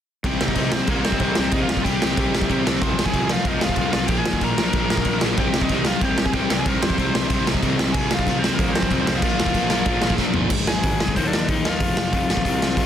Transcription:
0.24 C2 C3 G3 C4 D#4 G4 G5, kick, crash
0.29 G4
0.41 C2, snare
0.48 D#4 D#5, kick
0.55 C2 C3 G3 C4, kick, crash
0.72 C3 G3 C4 C5, snare
0.87 C2 C3 G3 A#3 C4 D#4 A#4, kick, crash
0.91 G4
1.05 C4 C5, snare
1.12 kick
1.20 C2 C3 G3 C4 C5, kick, crash
1.35 C2 C3 G3 C4, snare
1.40 C5
1.51 C2 C3 G3 C4 D#4 D#5, kick, crash
1.56 G4
1.60 F4 F5
1.69 F2, snare
1.77 kick
1.84 C2 C3 G3 C4 G4 G5, kick, crash
2.02 C2 C3 G3 C4, snare
2.17 C2 C3 G3 C4 D#4 G4, kick, crash
2.35 C2, snare
2.42 kick
2.49 C2 C3 G3 C4, kick, crash
2.67 C2 C3 G3 C4, snare
2.82 C2 F2 C3 F3 C4 F4 G#4 C5 C6, kick, crash
2.99 C2, snare
3.05 G#4 G#5, kick
3.13 C2 F2 C3 F3, kick, crash
3.29 F2 C3 F3 F4 F5, snare
3.45 C2 F2 C3 F3 C4 D#4 D#5, kick, crash
3.49 F4 G#4
3.61 F4 F5, snare
3.69 kick
3.76 C2 F2 C3 F3 F4 F5, kick, crash
3.92 C2 F2 C3 F3 F4 F5, snare
4.07 A#1 A#2 D3 F3 G4 G5, kick, crash
4.11 A#3 D4 A#4
4.18 G#4 G#5
4.26 D#2, snare
4.33 kick
4.41 A#1 A#2 F3 A#3 A#4 A#5, kick, crash
4.58 A#1 A#2 F3 A#3, snare
4.73 A#1 A#2 D3 F3 D4, kick, crash
4.77 A#3 A#4
4.90 A#1, snare
4.97 kick
5.05 A#1 A#2 F3, kick, crash
5.09 A#3
5.21 A#1 A#2 F3 A#3, snare
5.37 C2 C3 G3 C4 D#4 G4 G5, kick, crash
5.54 C2, snare
5.61 D#4 D#5, kick
5.69 C2 C3 G3 C4, kick, crash
5.85 C3 G3 C4 F4 F5, snare
6.01 C2 C3 G3 C4 D#4 G4 G5, kick, crash
6.18 snare
6.25 G#4 G#5, kick
6.33 C2 C3 G3 C4 G4 G5, kick, crash
6.50 C2 C3 G3 C4, snare
6.58 G#4 G#5
6.65 C2 C3 G3 C4 D#4 G4 A#4 A#5, kick, crash
6.82 F2 C5 C6, snare
6.90 kick
6.98 C2 C3 G3 C4, kick, crash
7.14 C2 C3 G3 C4 C5 C6, snare
7.30 C2 C3 G3 C4 D#4 G4, kick, crash
7.47 C2, snare
7.54 kick
7.62 C2 C3 G3 C4, kick, crash
7.79 C2 C3 G3 C4, snare
7.93 C2 F2 C3 F3 G#4 G#5, kick, crash
7.97 C4 F4 G#4
8.11 C2 F5, snare
8.16 F4, kick
8.27 C2 F2 C3 F3, kick, crash
8.39 C4 C5
8.43 F2 C3 F3, snare
8.55 F2 A#3 A#4
8.59 C2 C3 F3 C4 F4, kick, crash
8.63 G#4
8.72 C4 C5, snare
8.82 kick
8.91 C2 F2 C3 F3, kick, crash
9.01 C4 C5
9.07 C2 F2 C3 F3, snare
9.17 F4 F5
9.22 A#1 A#2 D3 F3 A#3 D4, kick, crash
9.26 A#4
9.40 D#2, snare
9.46 kick
9.54 A#1 A#2 F3 A#3, kick, crash
9.70 A#1 A#2 F3 A#3, snare
9.86 A#1 A#2 D3 F3 A#3, kick, crash
9.90 D4 A#4
10.02 A#1, snare
10.10 kick
10.18 A#1 A#2 F3 A#3, kick, snare
10.34 G1 A#2 F3 A#3, floor tom
10.50 G#1 G#2 D#3 G#3, kick, crash
10.67 G#1 G#4 G#5, snare
10.83 G#1 G#2 D#3 G#3, kick, open hi-hat
11.00 C2 G#2 D#3 G#3, snare
11.08 kick
11.16 D#2 D#3 A#3 C4 D#4 C5, kick, open hi-hat
11.27 D4 D5
11.33 D#2, snare
11.48 D#2 D#3 A#3 D#4 D#5, kick, open hi-hat
11.65 D#2 D#3 A#3 D#4 F4 F5, snare
11.80 F1 F2 C3 F3, kick, open hi-hat
11.97 F1, snare
12.13 F1 F2 C3 F3, kick, open hi-hat
12.30 A1 F2 C3 F3, snare
12.37 kick
12.45 C2 C3 G3 C4, kick, open hi-hat
12.62 C2, snare
12.77 C2 C3 G3 C4, kick, open hi-hat

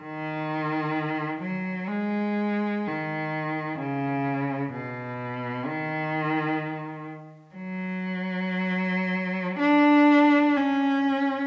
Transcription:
0.00 D#3
1.42 F#3
1.88 G#3
2.87 D#3
3.79 C#3
4.74 B2
5.66 D#3
7.55 F#3
9.59 D4
10.57 C#4

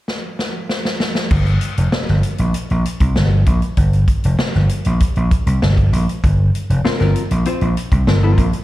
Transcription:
0.08 snare
0.39 snare
0.69 snare
0.85 snare
1.00 snare
1.15 snare
1.31 G1, kick, crash
1.46 closed hi-hat
1.61 closed hi-hat
1.77 F1, closed hi-hat
1.92 muted slap bass stroke, snare
2.08 G1, snare
2.23 closed hi-hat
2.38 A#1, closed hi-hat
2.54 closed hi-hat
2.70 A#1, closed hi-hat
2.85 closed hi-hat
3.00 C2, kick, closed hi-hat
3.16 G1, snare
3.46 A#1, kick, closed hi-hat
3.62 closed hi-hat
3.77 G1, kick, closed hi-hat
3.93 closed hi-hat
4.08 kick, closed hi-hat
4.24 F1, closed hi-hat
4.39 muted slap bass stroke, snare
4.54 G1, snare
4.69 closed hi-hat
4.85 A#1, closed hi-hat
5.00 kick, closed hi-hat
5.16 A#1, closed hi-hat
5.31 kick, closed hi-hat
5.46 C2, closed hi-hat
5.62 G1, snare
5.77 kick, closed hi-hat
5.93 A#1, closed hi-hat
6.09 closed hi-hat
6.24 G1, kick, closed hi-hat
6.55 closed hi-hat
6.70 F1, closed hi-hat
6.85 C4 F4 A#4, muted slap bass stroke, snare
7.00 G1 C4 F4 A#4, snare, closed hi-hat
7.16 closed hi-hat
7.31 A#1, closed hi-hat
7.45 C4 F4 C5, closed hi-hat
7.61 A#1, closed hi-hat
7.77 closed hi-hat
7.92 C2, kick, closed hi-hat
8.07 G1 C4 F4 A#4, snare
8.23 C4 F4 A#4
8.38 A#1, kick, closed hi-hat
8.53 closed hi-hat

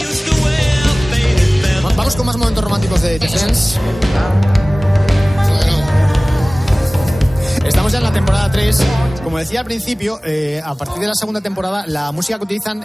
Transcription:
0.32 C2, kick, floor tom
0.58 C2, mid tom
0.72 floor tom
0.85 C2, kick, snare
1.11 C2
1.24 floor tom
1.38 G1, kick
1.64 C2, floor tom
1.90 E2, kick, mid tom
2.03 floor tom
2.18 A1
2.43 A1, kick, floor tom
2.69 A1, mid tom
2.82 floor tom
2.96 A1, kick
3.22 A1
3.36 floor tom
3.49 A1, kick
3.75 A1, floor tom
4.02 A1, kick, snare
4.15 floor tom
4.29 G2
4.43 mid tom
4.55 G1, kick, floor tom
4.81 G1, mid tom
4.96 floor tom
5.09 G1, kick, snare
5.35 G1
5.48 floor tom
5.62 D2, kick
5.88 G1, floor tom
6.15 B1, kick, mid tom
6.28 floor tom
6.42 F1
6.68 F1, kick, floor tom
6.94 F1, mid tom
7.08 floor tom
7.21 F1, kick
7.48 F1
7.61 floor tom
7.74 F1, kick, snare
8.01 F1, high tom
8.14 high tom
8.27 F1, kick, mid tom
8.54 B1, floor tom
8.68 floor tom
8.81 C2, snare, floor tom, splash

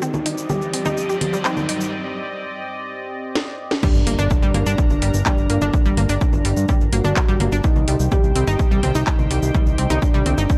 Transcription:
Already playing: G2, riser
0.02 C4 D#4 G4 D5 D#5, shaker
0.14 low conga, shaker
0.26 D#4, open hi-hat
0.38 shaker
0.50 G3 G4, low conga, shaker
0.62 shaker
0.73 C4, open hi-hat
0.86 D#4, low conga, shaker
0.97 shaker
1.09 G4, shaker
1.21 open hi-hat, low conga
1.33 G3, shaker
1.45 C4 D#4, clap, shaker
1.57 low conga, shaker
1.69 D#4, open hi-hat
1.81 shaker
3.35 snare
3.71 snare
3.83 G3 D4 A#4 A#5, kick, crash, impact, low conga, shaker
3.95 G1, shaker
4.07 G1 A#3, open hi-hat
4.19 G1 D4, low conga, shaker
4.31 D4, kick, shaker
4.43 G1 G3, shaker
4.54 G1 A#3, open hi-hat, low conga
4.66 G2 D4, shaker
4.78 kick, shaker
4.90 G1, low conga, shaker
5.02 G1 G3, open hi-hat
5.14 G1, shaker
5.26 G3 D4, kick, clap, low conga, shaker
5.38 G1, shaker
5.50 G1 A#3, open hi-hat
5.62 G1 D4, low conga, shaker
5.73 kick, shaker
5.85 G1 G3, shaker
5.97 G1 A#3, open hi-hat, low conga
6.09 G1 D4, open hi-hat, shaker
6.21 D4, kick, shaker
6.33 G1, low conga, shaker
6.45 G1 G3, open hi-hat
6.57 G2, shaker
6.69 G3, kick, low conga, shaker
6.81 G1, shaker
6.93 G1 A#3 F#4, open hi-hat
7.04 G1 D4, low conga, shaker
7.16 kick, clap, shaker
7.28 G1 G3, shaker
7.40 G1 A#3, open hi-hat, low conga
7.52 G1 D4, shaker
7.64 D#3 D#4 G4 C5 G5, kick, shaker
7.76 C2, low conga, shaker
7.88 C2 G3, open hi-hat
8.00 C2, shaker
8.12 G3 G4, kick, low conga, shaker
8.24 C2, shaker
8.35 C2 C4, open hi-hat
8.47 G1 D#4, low conga, shaker
8.59 kick, shaker
8.71 C2 G3, shaker
8.83 C2 C4, open hi-hat, low conga
8.95 C2 D#4, shaker
9.07 D#4, kick, clap, shaker
9.19 C2, low conga, shaker
9.31 C2 G3, open hi-hat
9.43 C2, shaker
9.54 G3, kick, low conga, shaker
9.66 C2, shaker
9.78 C2 C4, open hi-hat
9.90 C2 D#4, open hi-hat, low conga, shaker
10.02 D4, kick, shaker
10.14 C2 G3, shaker
10.26 C2 C4, open hi-hat, low conga
10.38 G1 D#4, shaker
10.50 kick, shaker

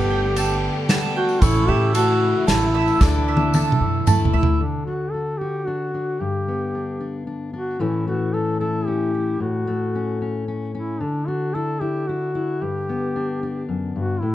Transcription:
Already playing: G1 D3 G3 A3 B3 D4 G4 A4 B4
0.10 G5
0.35 G3 B3 D4 A4 A5, ride, tambourine
0.88 G3 B3 D4 A4 A5, snare, ride, tambourine
1.16 F#4 G5
1.29 tambourine
1.41 A1 A2 C#3 E3 A3 C#4 E4 A4 C#5, kick, ride, tambourine
1.68 A2 G4 E5
1.94 A3 C#4 E4 F#4 A4 A5, ride, tambourine
2.47 A1 A3 C#4 E4 A4 A5, snare, ride, tambourine
2.61 tambourine
2.75 E5
2.88 tambourine
3.01 D2 D3 E3 A3 D4 E4 A4 D5, kick, snare, tambourine
3.14 tambourine
3.28 E5
3.37 high tom
3.54 E3 A3 E4 A4 A5, high tom, tambourine
3.72 mid tom
3.81 F#2
4.06 E2 E3 A3 E4 A4 A5, mid tom, tambourine
4.25 floor tom
4.33 D2 E4 E5
4.43 floor tom
4.60 D3 D4
4.86 D4 F#4
5.11 F#4 A4
5.38 F#4 G4
5.65 D4 F#4
5.94 D4
6.19 G2 G4
6.48 B3
6.75 D4
7.00 D4
7.27 D4
7.53 D4 F#4
7.79 A2 E3 A3 C#4 E4
8.07 A3 F#4
8.33 C#4 A4
8.60 E4 A4
8.86 C#4 G4
9.14 E4
9.40 A2 F#4
9.67 A3
9.95 C#4
10.22 C#4
10.48 C#4
10.74 C#4 E4
11.00 D3 D4
11.27 D4 F#4
11.54 E4 A4
11.80 E4 G4
12.07 E4 F#4
12.35 E4
12.61 G2 G4
12.89 B3
13.16 D4
13.43 D4
13.69 F#2
13.94 G2 F#4
14.20 A2 E4

